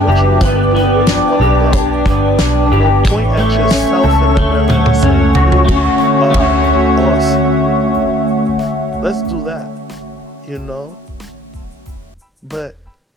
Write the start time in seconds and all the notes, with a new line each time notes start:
Already playing: B3 D4 B4 E5 G5 D6
0.08 F#1 G4
0.41 G1 B3 D5 D6, kick, closed hi-hat
0.75 B3
1.07 D4, snare, closed hi-hat
1.39 B1 G4
1.73 D4, kick, closed hi-hat
2.06 G1 B3, kick
2.38 B1 D4, snare, closed hi-hat
2.72 G1 G4
3.04 A1 E3 A4 C#5 E5 C#6, kick, closed hi-hat
3.37 A3
3.71 C#4, snare, closed hi-hat
4.04 C#2 A4
4.37 D2 A3 C#5 F#5, kick, high tom
4.69 D2 A3, mid tom
4.86 mid tom
5.03 C#2 C#4, mid tom
5.35 C#2 F#4, floor tom
5.52 floor tom
5.64 D3 A3 C#5 E5 F#5
5.69 D2 C#4, kick, ride
5.76 F#4
6.30 A3, ride
6.34 D2 C#4, kick
6.42 F#4